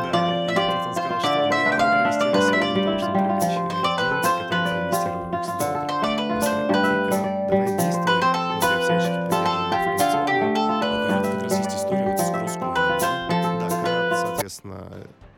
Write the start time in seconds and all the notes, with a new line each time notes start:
Already playing: F3 C4 F4 G4 A4 C5
0.13 F3 F4 D5
0.28 D5
0.48 E5
0.56 F4 G4 D5
0.68 C5
0.96 F4 C5
1.10 F4
1.24 D3 D5 E5
1.38 D5
1.50 C5 E5
1.65 A3 B4
1.72 G5
1.77 C5 F5
1.92 D5
2.05 D4 E5
2.20 D5 F5
2.33 G2 B4 C5
2.48 D5
2.53 E5
2.60 F4 D5
2.75 G3 G4
2.87 E4
3.02 F4
3.14 G3 G4
3.29 F4
3.41 F3, shaker
3.56 C5
3.70 C5
3.83 C4 D5
3.98 B4
4.11 A4
4.23 F4 C5, shaker
4.51 F3 F4 B4
4.65 D5, shaker
4.92 F4 G4, shaker
5.06 C5
5.33 F4
5.48 F4, shaker
5.60 D3, shaker
5.75 A4
5.89 C5
6.02 A3 D5
6.18 B4
6.29 F4
6.42 D4, shaker
6.46 C5
6.69 G2 G4
6.74 B4
6.83 E5, shaker
7.11 G3 A4, shaker
7.24 D5
7.52 G3
7.66 G4, shaker
7.78 F3, shaker
7.94 C5
8.07 B4
8.22 C4 C5
8.34 A4
8.50 A4
8.61 F4 B4, shaker
8.89 F3
9.04 D5, shaker
9.31 F4 G4 A4, shaker
9.44 A4 C5
9.72 F4 G4
9.86 F4
9.98 D3 F4, shaker
10.13 A4
10.27 G4
10.41 A3
10.55 A4
10.69 F4
10.81 D4 B4
11.09 G2 G4, shaker
11.24 E5, shaker
11.51 G3 A4, shaker
11.64 D5
11.78 shaker
11.91 G3
12.06 G4
12.18 F3, shaker
12.34 E5
12.47 A4
12.61 C4
12.76 B4
12.89 F4
13.00 F4 C5, shaker
13.29 F3 A4 C5
13.42 A4, shaker
13.70 F4 C5, shaker
13.84 F4 B4
14.11 F4
14.25 shaker
14.38 D3, shaker